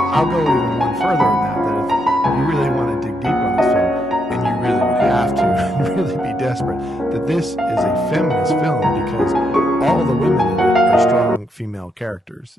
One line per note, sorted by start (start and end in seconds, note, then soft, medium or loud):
0.00 0.11 C#4 soft
0.00 0.11 F#4 soft
0.00 0.14 C#6 medium
0.14 0.47 C#2 soft
0.14 0.45 A#5 medium
0.46 1.17 C#4 soft
0.46 1.17 F#4 soft
0.46 0.82 A#5 medium
0.81 1.01 G#5 medium
1.01 1.20 F#5 medium
1.20 1.54 G#1 soft
1.20 1.90 B5 medium
1.56 2.21 C#4 soft
1.56 2.21 F4 soft
1.90 2.07 A#5 medium
2.06 2.24 B5 medium
2.24 2.57 C#2 soft
2.24 2.92 G#5 medium
2.58 3.22 C#4 soft
2.58 3.23 F4 soft
3.24 3.59 A#1 soft
3.24 3.59 F#5 medium
3.58 4.26 C#4 soft
3.58 4.26 F#4 soft
3.58 3.77 D#5 medium
3.76 4.12 C#5 soft
4.11 4.46 A#5 medium
4.30 4.63 B1 soft
4.45 4.64 G#5 medium
4.64 4.98 B3 soft
4.64 4.99 F#4 soft
4.64 4.83 F#5 soft
4.81 5.01 D#5 soft
5.00 5.39 C#2 soft
5.00 5.36 C#3 soft
5.00 5.37 G#3 soft
5.00 5.37 C#4 soft
5.00 5.37 F5 soft
5.38 5.78 F#2 soft
5.38 6.19 F5 soft
5.79 6.56 A#3 soft
5.79 6.56 C#4 soft
6.19 7.59 F#5 soft
6.60 6.98 C#2 soft
6.99 7.74 A#3 soft
6.99 7.74 C#4 soft
7.58 7.78 F5 soft
7.77 8.13 B1 soft
7.77 8.31 D#5 medium
8.15 8.46 D#3 soft
8.15 8.46 D#4 soft
8.15 8.46 B4 soft
8.30 8.83 F#5 medium
8.49 8.81 D#3 soft
8.49 8.81 D#4 soft
8.49 8.81 B4 soft
8.82 9.18 C#2 soft
8.82 9.36 A#5 medium
9.19 9.51 F3 soft
9.19 9.51 C#4 soft
9.19 9.51 G#4 soft
9.35 9.54 G#5 medium
9.54 9.85 F3 soft
9.54 9.86 C#4 soft
9.54 9.86 G#4 soft
9.54 9.88 C#6 medium
9.87 10.21 D#2 soft
9.87 10.39 A#5 medium
10.22 10.55 F#3 soft
10.22 10.55 A#3 soft
10.22 10.55 F#4 soft
10.39 10.58 G#5 medium
10.58 10.90 F#3 soft
10.58 10.91 A#3 soft
10.58 10.91 F#4 soft
10.58 10.76 F#5 medium
10.75 10.93 F5 medium
10.93 11.27 A#2 soft
10.93 11.36 D#5 medium
11.28 11.36 F#3 soft
11.28 11.36 A#3 soft
11.28 11.36 F#4 soft